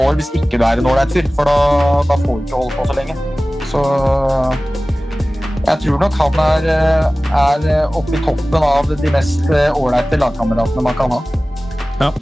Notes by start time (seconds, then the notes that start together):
Already playing: C2 D#4 D5 F5 A#5
0.12 cross-stick, closed hi-hat
0.19 A#4, open hi-hat, shaker
0.34 D#2, closed hi-hat, shaker
0.43 A1 D4, kick, shaker
0.66 open hi-hat, shaker
0.74 G5
0.80 A1 E4, closed hi-hat, shaker
0.85 C5, cross-stick, clap
0.89 shaker
1.03 closed hi-hat
1.10 open hi-hat, high bongo, shaker
1.24 B5, kick, closed hi-hat, shaker
1.34 E1, shaker
1.48 cross-stick, clap, open hi-hat
1.56 G1, kick, open hi-hat, shaker
1.71 E2 D4, closed hi-hat, shaker
1.79 clap, shaker
1.94 kick, closed hi-hat
2.02 cross-stick, open hi-hat, shaker
2.16 D4, closed hi-hat, shaker
2.24 D1 F3 C4 E4 F4 G4, kick, shaker
2.47 open hi-hat, shaker
2.62 D1, closed hi-hat, shaker
2.70 D5, clap, shaker
2.84 E5, kick, closed hi-hat
2.93 open hi-hat, high bongo, shaker
3.07 C6, closed hi-hat, shaker
3.15 D1 C5, shaker
3.38 A4, kick, open hi-hat, shaker
3.52 closed hi-hat, shaker
3.61 clap, shaker
3.75 cross-stick, closed hi-hat
3.84 open hi-hat, shaker
3.98 F1, closed hi-hat, shaker
4.06 F1 G#3 A#3 D#4 G#4, kick, shaker
4.29 open hi-hat, shaker
4.44 F1, closed hi-hat, shaker
4.52 A#4, clap, shaker
4.66 D#5, closed hi-hat
4.75 open hi-hat, high bongo, shaker
4.89 A#5, kick, closed hi-hat, shaker
4.96 F1, shaker
5.12 cross-stick, clap, closed hi-hat
5.20 kick, open hi-hat, shaker
5.34 closed hi-hat, shaker
5.43 clap, shaker
5.57 kick, closed hi-hat
5.65 open hi-hat, shaker
5.80 G#1, closed hi-hat, shaker
5.88 C2 D#3 D4 F4, kick, shaker
6.11 open hi-hat, shaker
6.25 C2, closed hi-hat, shaker
6.34 C5, clap, shaker
6.48 D5, kick, closed hi-hat
6.56 open hi-hat, high bongo, shaker
6.71 F5, closed hi-hat, shaker
6.79 C2 A#4, shaker
7.02 kick, open hi-hat, shaker
7.16 closed hi-hat, shaker
7.25 clap, shaker
7.39 cross-stick, closed hi-hat
7.47 A#4, open hi-hat, shaker
7.62 D#2, closed hi-hat, shaker
7.70 A1 B3 C4 D4 G4, kick, shaker
7.93 open hi-hat, shaker
8.07 A1 E4, closed hi-hat, shaker
8.15 clap, shaker
8.30 closed hi-hat
8.38 open hi-hat, high bongo, shaker
8.52 G5 B5, kick, closed hi-hat, shaker
8.61 E1, shaker
8.75 cross-stick, clap, closed hi-hat
8.83 G1, kick, open hi-hat, shaker
8.97 E2 D4, closed hi-hat, shaker
9.06 clap, shaker
9.21 kick, closed hi-hat
9.29 open hi-hat, shaker
9.43 D4, closed hi-hat, shaker
9.52 D1 F3 C4 E4 F4, kick, shaker
9.74 open hi-hat, shaker
9.89 D1, closed hi-hat, shaker
9.97 D5, clap, shaker
10.12 kick, closed hi-hat
10.16 E5 C6, open hi-hat, high bongo, shaker
10.35 closed hi-hat, shaker
10.42 D1 C5, shaker
10.65 A4, kick, open hi-hat, shaker
10.80 closed hi-hat, shaker
10.88 clap, shaker
11.03 cross-stick, closed hi-hat
11.11 open hi-hat, shaker
11.25 F1, closed hi-hat, shaker
11.33 F1 G#4, kick, shaker
11.56 open hi-hat, shaker
11.71 F1, closed hi-hat, shaker
11.79 clap, shaker
11.84 D#5
11.94 closed hi-hat
12.02 open hi-hat, high bongo, shaker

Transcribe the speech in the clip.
år hvis ikke du er en ålreit fyr, for da, da, får du ikke holde på så lenge. Så jeg tror nok han er, er oppe i toppen av de mest ålreite lagkameratene man kan ha. Ja.